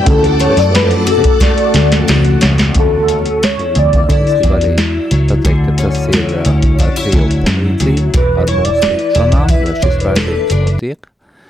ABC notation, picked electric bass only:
X:1
M:4/4
L:1/16
Q:1/4=89
K:D
V:1 name="Picked electric bass" clef=bass
D,,3 F,,6 z D,,2 C,,2 C,,2 | D,,4- D,, z D,,2 D,2 E,,4 C,,2 | D,,4- D,, z D,,3 z D,,2 F,,2 D,,2 | E,,,4- E,,, z E,,,3 z E,,,4 F,,,2 |]